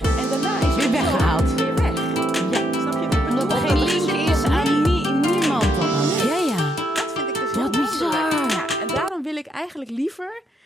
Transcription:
Already playing: E4 G4
0.02 A2 E3 G3 A3 C4 A4, kick, closed hi-hat, downlifter
0.08 G4
0.24 closed hi-hat
0.33 closed hi-hat
0.43 G4, closed hi-hat
0.59 E3 A3 C4 E4, kick, closed hi-hat
0.65 A4
0.81 clap, closed hi-hat
0.98 E3 A3 C4 G4
1.03 D4
1.20 A4, kick, closed hi-hat
1.39 kick, closed hi-hat
1.58 A4, closed hi-hat
1.77 kick, closed hi-hat
1.97 G4, closed hi-hat
2.13 E3 A3 C4 E4, closed hi-hat
2.19 G4, closed hi-hat
2.29 closed hi-hat
2.35 clap, closed hi-hat
2.51 E3 A3 C4 G4, clap
2.57 G4
2.73 E4, closed hi-hat
2.90 E3 A3 C4, closed hi-hat
2.96 G4
3.09 G2 D3 G3 A#3 D4 A4, kick, closed hi-hat
3.15 G4
3.31 closed hi-hat
3.41 closed hi-hat
3.50 G4, closed hi-hat
3.67 D3 G3 A#3 F4, kick, closed hi-hat
3.73 G4
3.89 clap, closed hi-hat
4.05 D3 G3 A#3 G4
4.11 G4
4.27 A4, kick, closed hi-hat
4.46 kick, closed hi-hat
4.66 A4, closed hi-hat
4.85 kick, closed hi-hat
5.04 G4, closed hi-hat
5.21 D3 G3 A#3 F4, closed hi-hat
5.26 G4, closed hi-hat
5.33 closed hi-hat
5.38 closed hi-hat
5.42 clap, closed hi-hat, reverse cymbal
5.59 D3 G3 A#3 G4, kick, clap
5.65 G4
5.81 E4
5.98 D3 G3 A#3
6.04 A#4
6.20 A4, closed hi-hat, crash
6.39 closed hi-hat
6.49 closed hi-hat
6.58 G4, closed hi-hat
6.77 E4, closed hi-hat
6.96 clap, closed hi-hat
7.16 G4
7.35 A4, closed hi-hat
7.54 closed hi-hat
7.74 A4, closed hi-hat
7.93 closed hi-hat
8.12 G4, closed hi-hat
8.31 E4, closed hi-hat
8.38 closed hi-hat
8.44 closed hi-hat
8.50 clap, closed hi-hat
8.70 G4, clap
8.89 E4, closed hi-hat

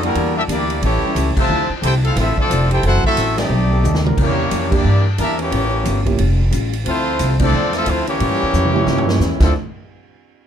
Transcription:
Already playing: F2
0.01 D3 G3 A#3 D4 E4 F#4 A#4, ride
0.14 E2 E3 A#3 D4 G4, ride
0.35 G3 A#3 D4 E4 G4 A#4 E5
0.48 D2 E3 G3 A#3 D4 G4 D5, hi-hat pedal, ride
0.52 A#3 E4
0.70 ride
0.81 A1 A2 E3 G3 A3 C#4 E4 G4 C#5, ride
1.03 G3 C#4 E4 A4, muted upright bass stroke
1.15 C#2 A2 G3 C#4 E4, hi-hat pedal, ride
1.35 C3 F3 A3, muted upright bass stroke, kick, crash
1.39 F4 C5 E5 A5
1.48 D2 D3 F3 C4 D4 E4 C5
1.52 E4
1.69 muted upright bass stroke
1.82 C2 D3 F3 C4 E4 G4 A4 C5 G5, hi-hat pedal, ride
2.04 A3 C4 E4 F4 A4 F5, ride
2.16 A1 D3 F3 A3 C4 E4 F4 A4 E5, snare, ride
2.37 F3 A3 C4 D4 F4 A4 D5, muted upright bass stroke, kick
2.50 F1 D3 F3 C4 E4, hi-hat pedal, ride
2.71 E4 G4 A4 C5 G5, ride
2.83 F#1 F#2 E3 F#3 A3 C4 E4 F#4 A4 C5 F#5, ride
3.04 A3 C4 E4 F#4 A4 E5, muted upright bass stroke, kick
3.16 A1 F#2 E3 A3 C4, hi-hat pedal, ride
3.38 G3 A3 C4 D#4 G4 D5, snare, ride
3.49 B1 B2 G3 A3 D#4
3.72 B2 G3 D#4 A4
3.83 D#2 B2 G3 A3 D#4, hi-hat pedal, mid tom
3.95 snare
4.03 D3 G3 E4 A#4, mid tom
4.16 E2 E3 G3 A#3 C#4 D4 G4, kick, crash
4.22 A#3 E4 G4 C#5
4.51 F2 E3 A#3 D4 G4, hi-hat pedal, ride
4.71 G3 A#3 D4 E4 G4, kick, crash
4.75 A#3 E4 G4 D5
4.84 G2 E3 A#3 D4 G4
5.18 E2 E3 G3 A#3 D4 E4 G4 A#4 E5, hi-hat pedal, ride
5.38 E3 G3 C#4 E4 G4 C#5, ride
5.42 A#3
5.50 A1 A2 G3 C#4 F4, ride
5.83 G1 A2 G3 C#4 F4, hi-hat pedal, ride
6.06 F3 A#3 C#4 E4 G4, kick, ride
6.18 F1 A2 G3 C#4 F4, ride
6.51 A1 A2 G3 C#4 F4, hi-hat pedal, ride
6.73 ride
6.84 D2 D3 F3 A3 C4 E4 F4 C5, ride
7.18 C2 D3 F3 C4 E4, hi-hat pedal, ride
7.39 F3 A3 C4 D4 E4, kick, crash
7.43 C4 F4 A4 D5
7.52 E2 D3 F3 C4 E4
7.73 A3 C4 E4 A4 E5, snare, ride
7.77 C4 F4
7.85 D2 D3 F3 A3 C4 E4 F4, hi-hat pedal, ride
7.89 A3 C5
8.07 E3 G3 A#3 C#4 E4 G4 C#5, ride
8.19 A2 G3 C#4 F4, ride
8.31 G2
8.42 E2
8.52 F2 A2 G3 C#4 F4, hi-hat pedal
8.65 mid tom
8.74 F3 G3 A#3 C#4 E4, mid tom
8.86 G2 A2 G3 C#4 F4, snare
8.98 floor tom
9.07 F3 G3 A#3 C#4 E4, snare
9.19 E2 A2 G3 C#4 F4, snare, hi-hat pedal
9.39 D2 D3 F3 A3 C4 D4 E4 F4 A4 D5, kick, snare, crash
9.44 E4

